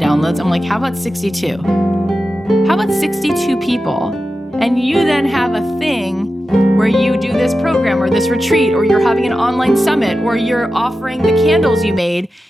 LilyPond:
\new Staff \with { instrumentName = "Nylon-string guitar" } { \time 3/4 \key f \major \tempo 4 = 75 << { d'8 c'4. f'8 g'8 | a'8 g'8 f'8 e'8 d'8 c'8 | g'8 f'4. bes'8 c''8 | d''8 c''8 bes'8 a'8 g'8 f'8 |
\key a \phrygian g'8 e'4. a'8 bes'8 | } \\ { <f, f a>2 <f, g b>4 | <e, g c'>2. | <f, a c'>2 <e, g c'>4 | <f, a c'>2. |
<e, a cis'>2 <f, a d'>4 | } >> }